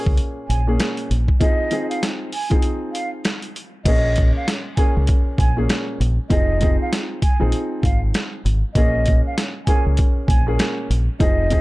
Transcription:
Already playing: A#2 A#3 C#4 G#4
0.06 C#2, kick
0.17 closed hi-hat
0.48 A#1 G#5, closed hi-hat
0.67 A#2 A#3 C#4 G#4
0.80 snare, closed hi-hat
0.97 closed hi-hat
1.11 A#1, closed hi-hat
1.28 kick
1.40 F3 C4 D#4 G#4 D#5, kick, closed hi-hat
1.71 F3 C4 D#4 G#4, closed hi-hat
1.90 F5, closed hi-hat
2.03 snare, closed hi-hat
2.33 G#5, open hi-hat
2.50 F3 C4 D#4 G#4, kick, closed hi-hat
2.62 closed hi-hat
2.92 F5, closed hi-hat
3.25 snare, closed hi-hat
3.42 closed hi-hat
3.56 closed hi-hat
3.85 A#1 A#2 A#3 C#4 G#4 D#5, kick, closed hi-hat, crash
4.16 kick, closed hi-hat
4.37 F5
4.48 snare, closed hi-hat
4.76 A#2 A#3 C#4 G#4 G#5, kick, closed hi-hat
4.97 C#2
5.07 kick, closed hi-hat
5.38 A#1 G#5, kick, closed hi-hat
5.57 A#2 A#3 C#4 G#4
5.69 snare, closed hi-hat
6.00 A#1, closed hi-hat
6.30 F1 F3 C4 D#4 G#4 D#5, kick, closed hi-hat
6.61 F3 C4 D#4 G#4, kick, closed hi-hat
6.82 F5
6.93 snare, closed hi-hat
7.22 G#5, kick, closed hi-hat
7.39 A#1 F3 C4 D#4 G#4
7.52 closed hi-hat
7.83 G#1 F5, kick, closed hi-hat
8.14 snare, closed hi-hat
8.45 G#1, closed hi-hat
8.74 A#1 A#2 A#3 C#4 G#4 D#5, kick, closed hi-hat
9.06 kick, closed hi-hat
9.27 F5
9.38 snare, closed hi-hat
9.66 A#2 A#3 C#4 G#4 G#5, kick, closed hi-hat
9.86 C#2
9.97 kick, closed hi-hat
10.28 A#1 G#5, kick, closed hi-hat
10.46 A#2 A#3 C#4 G#4
10.59 snare, closed hi-hat
10.90 A#1, closed hi-hat
11.19 F1 F3 C4 D#4 G#4 D#5, kick, closed hi-hat
11.50 F3 C4 D#4 G#4, kick, closed hi-hat

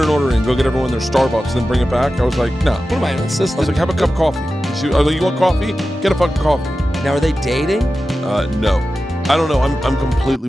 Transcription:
Already playing: A#2 F3 A#3 D4 F4 A4 D5 F5 A5 D6
0.01 F2 A3, snare, closed hi-hat
0.31 A1 D4, kick, closed hi-hat
0.44 closed hi-hat
0.57 A#1 F3 A#3 F4 A4 D5, kick, closed hi-hat
0.88 D2 A3, closed hi-hat
1.02 F5, closed hi-hat
1.16 D4 G5, snare, closed hi-hat
1.31 A5, closed hi-hat
1.45 E1 A3 A#5, closed hi-hat
1.60 D6, closed hi-hat
1.74 F1 F2 F3 C4 A4 E5 C6 E6, kick, closed hi-hat
2.03 E3, closed hi-hat
2.17 A1, kick, closed hi-hat
2.31 C2 A3, snare, closed hi-hat
2.47 closed hi-hat
2.61 E2 C4, kick, closed hi-hat
2.74 closed hi-hat
2.90 F2 C3 F3 C4 A4 E5, snare, closed hi-hat
3.04 snare
3.18 A2 A3, closed hi-hat, high tom
3.32 closed hi-hat, high tom
3.47 C4, muted fingered electric bass stroke, closed hi-hat
3.61 E2, closed hi-hat, mid tom
3.76 F2 A3, closed hi-hat, floor tom
3.91 closed hi-hat, floor tom
4.05 C2 C3 A#3 C4 D#4 A#4 D5, kick, closed hi-hat
4.19 closed hi-hat
4.34 A4, closed hi-hat
4.48 G2 G4, closed hi-hat
4.64 F4, snare, closed hi-hat
4.78 closed hi-hat
4.91 C2 C4 D#4 A#4 D5, kick, closed hi-hat
5.05 closed hi-hat
5.19 C3 C4 D#4 A#4 D5, closed hi-hat
5.49 G2 D#4, kick, closed hi-hat
5.63 snare, closed hi-hat
5.78 snare, closed hi-hat
6.07 B1 D4, closed hi-hat
6.22 C4, closed hi-hat
6.34 C2 F3 C4 D4 F4 A4 D5, kick, closed hi-hat
6.51 closed hi-hat
6.65 F4, closed hi-hat
6.78 F2, kick, closed hi-hat
6.94 F4, snare, closed hi-hat
7.09 D4, closed hi-hat
7.21 C2 C4 F4 A4 D5, kick, closed hi-hat
7.36 G4, closed hi-hat
7.51 C4 F4 A4 D5, closed hi-hat
7.81 C2, kick, closed hi-hat
7.95 snare, closed hi-hat
8.09 C3, snare, closed hi-hat
8.37 C2, closed hi-hat
8.53 closed hi-hat
8.66 A#1 A#3 F4 A4 D5, kick, closed hi-hat
8.81 closed hi-hat
8.95 G4, closed hi-hat
9.09 F2, closed hi-hat
9.24 F4, snare, closed hi-hat
9.39 closed hi-hat
9.52 A#1 A#3 F4 A4 D5, kick, closed hi-hat
9.62 A4
9.67 closed hi-hat
9.81 A#1 A#3 F4 A4 A#4 D5, closed hi-hat
10.11 F1, kick, closed hi-hat
10.21 G4
10.26 snare, closed hi-hat

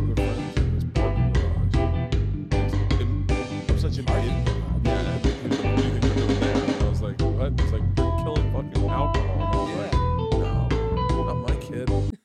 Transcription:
Already playing: G1
0.17 B3 D4 G4, kick, open hi-hat
0.38 G2 D3 B3 D4 G4
0.57 E1, kick, hi-hat pedal
0.77 E2 B2
0.95 G1 B3 E4 G4, kick, closed hi-hat
1.16 B1 E2 B2 B3 E4 G4
1.35 E1, kick, cross-stick
1.55 F#1 E2 B2
1.73 E1 B3 E4 G4, kick, closed hi-hat
1.94 E2 B2 B3 E4 G4
2.12 G1, kick
2.34 G2 D3
2.51 G1 B3 D4 G4, kick, closed hi-hat
2.72 G1 G2 D3, cross-stick
2.91 F#1, kick, cross-stick
3.11 G2 D3
3.29 B3 D4 G4, kick, open hi-hat
3.50 G2 D3 B3 D4 G4
3.68 E1, kick, hi-hat pedal
3.89 E2 B2
4.07 G1 B3 E4 G4, kick, open hi-hat
4.27 B1 E2 B2 B3 E4 G4
4.46 A1, kick, cross-stick, hi-hat pedal
4.67 B1 E2 B2
4.85 A1 B3 E4 G4, kick, open hi-hat
5.06 E2 B2 B3 E4 G4
5.24 kick, snare
5.45 G2 D3
5.51 snare
5.63 G1 B3 D4 G4
5.77 snare
5.84 G2 D3
6.02 G1, kick, snare
6.16 snare
6.23 G2 D3
6.29 snare
6.41 B3 D4 G4, snare
6.55 snare
6.61 G2 D3 B3 D4 G4
6.68 snare
6.80 E1, kick
7.01 E2 B2
7.19 G1 B3 E4 G4, kick, cross-stick, closed hi-hat
7.40 B1 E2 B2
7.58 E1, kick, cross-stick
7.79 F#1 E2 B2
7.97 E1 B3 E4 G4, kick, closed hi-hat
8.18 E2 B2
8.36 G1 D4, kick
8.57 G2 D3
8.75 G1 B3 D4 G4, kick, closed hi-hat
8.88 E4
8.96 G1 G2 D3
9.14 F#1 D4, kick, cross-stick
9.35 G2 D3
9.40 E4
9.53 B3 D4 G4, kick, open hi-hat
9.66 G4
9.74 G2 D3
9.92 E1 B4, kick, hi-hat pedal
10.13 E2 B2
10.19 A4
10.31 G1 B3 E4 G4, kick, closed hi-hat
10.44 G4
10.52 B1 E2 B2
10.71 A1 A4, kick, cross-stick
10.91 B1 E2 B2
10.97 B4
11.09 A1 B3 E4 G4, kick, closed hi-hat
11.30 E2 B2
11.48 kick
11.69 G2 D3
11.87 G1 B3 D4 G4, kick, open hi-hat

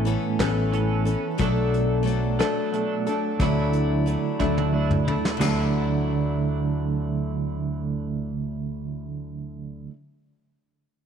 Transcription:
Already playing: A1 A2 E3 B3 C#4 A4
0.05 E3 B3 C#4 A4, closed hi-hat
0.39 A1 A2 E3 B3 C#4 A4, kick, snare, closed hi-hat
0.72 E3 B3 C#4 A4, closed hi-hat
1.05 B3 C#4 A4, closed hi-hat
1.38 B1 B2 F#3 A3 D4 A4, kick, closed hi-hat
1.74 closed hi-hat
2.03 F#3 A3 D4 A4
2.07 closed hi-hat
2.39 B2 F#3 A3 D4 A4, cross-stick, closed hi-hat
2.72 F#3 A3 D4 A4, closed hi-hat
3.07 A3 D4 A4, closed hi-hat
3.39 D2 D3 F#3 A3 D4 E4, kick, closed hi-hat
3.73 closed hi-hat
4.06 F#3 A3 D4 E4, closed hi-hat
4.40 D2 D3 F#3 A3 D4 E4, kick, high tom
4.58 high tom
4.73 F#3 A3 D4 E4
4.91 mid tom
5.08 A3 D4 E4, floor tom
5.25 snare
5.37 D2 D3 F#3, floor tom, crash
5.41 A3 D4 E4, snare
5.46 D4 E4

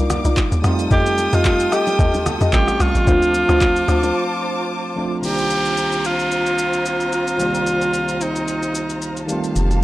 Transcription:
Already playing: C2 D#3 G3 A#3 D4 D#4 F4 A#4 D5 F5 D6
0.10 cross-stick, low conga, shaker
0.25 C2 D#4 F4 A#4 D5, low bongo, shaker
0.37 kick, clap, high bongo, shaker
0.52 D#2, shaker
0.62 F2 G3 A3 C4 F4 A4 G5 D#6, cross-stick, shaker
0.66 D#4 F4
0.79 shaker
0.91 F2 G4 A4 D#5, kick, low conga, shaker
1.06 shaker
1.18 low bongo, shaker
1.33 F2 F4 G4 A4 D#5, shaker
1.45 kick, clap, high bongo, shaker
1.60 shaker
1.72 G4 A4 D#5, cross-stick, shaker
1.87 low bongo, shaker
1.99 D#2 G4 A4 D#5, kick, low conga, shaker
2.14 low bongo, shaker
2.26 cross-stick, low conga, shaker
2.41 F2 G4 A4 D#5, low bongo, shaker
2.52 A1 G3 A3 C4 C#4 F4 G4 C#6, kick, clap, high bongo, shaker
2.68 cross-stick, shaker
2.80 C2 F4, cross-stick, shaker
2.95 A1, shaker
3.05 D2 F3 A3 C4 D4 F4 C5 A5 D6, kick, low conga, shaker
3.09 D4 F4
3.22 shaker
3.34 low bongo, shaker
3.49 D2 D4 F4 C5, cross-stick, shaker
3.61 kick, clap, high bongo, shaker
3.76 shaker
3.88 D2 D4 F4 C5, cross-stick, shaker
4.03 low bongo, shaker
4.96 F3 A3 C4 D4 F4
5.21 C2 D#3 G3 A#3 C4 F4 G4 C5 A#5, downlifter, shaker
5.26 D4 E4
5.33 F4
5.38 shaker
5.50 shaker
5.65 shaker
5.77 shaker
5.92 shaker
6.05 F4, shaker
6.19 shaker
6.32 shaker
6.46 shaker
6.58 shaker
6.73 shaker
6.86 shaker
7.00 shaker
7.13 F4, shaker
7.27 shaker
7.38 C2 D#3 G3 A#3, shaker
7.42 G4 D5
7.55 shaker
7.67 shaker
7.82 shaker
7.94 shaker
8.09 shaker
8.21 D#4, shaker
8.36 shaker
8.48 shaker
8.63 shaker
8.75 shaker
8.90 shaker
9.02 shaker
9.17 shaker
9.27 D#3 G3 A3 G4 F5 A5, shaker
9.31 C4 F4
9.44 shaker
9.56 F1, low conga, shaker
9.71 high bongo, shaker

